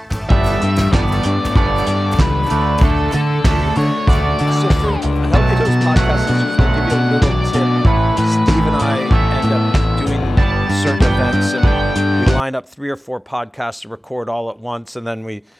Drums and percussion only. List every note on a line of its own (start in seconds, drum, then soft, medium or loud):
0.30 kick loud
0.62 closed hi-hat medium
0.78 snare soft
0.93 kick loud
0.93 snare loud
1.23 closed hi-hat medium
1.56 kick loud
1.86 closed hi-hat medium
2.19 kick loud
2.19 snare loud
2.50 closed hi-hat medium
2.81 kick loud
3.12 closed hi-hat medium
3.44 kick loud
3.44 snare loud
3.75 closed hi-hat medium
4.07 kick loud
4.38 closed hi-hat medium
4.70 kick loud
4.70 snare loud
5.02 closed hi-hat medium
5.34 kick loud
5.65 closed hi-hat medium
5.81 snare soft
5.96 kick loud
5.96 snare loud
6.27 closed hi-hat medium
6.59 kick loud
6.90 closed hi-hat medium
7.22 kick loud
7.22 snare loud
7.53 closed hi-hat medium
7.85 kick loud
8.17 closed hi-hat medium
8.48 kick loud
8.48 snare loud
8.79 closed hi-hat medium
9.11 kick loud
9.42 closed hi-hat medium
9.74 kick loud
9.74 snare loud
10.06 closed hi-hat medium
10.37 kick loud
10.69 closed hi-hat medium
10.86 snare soft
11.01 kick loud
11.01 snare loud
11.32 closed hi-hat medium
11.63 kick loud
11.96 closed hi-hat medium
12.27 kick loud
12.27 snare loud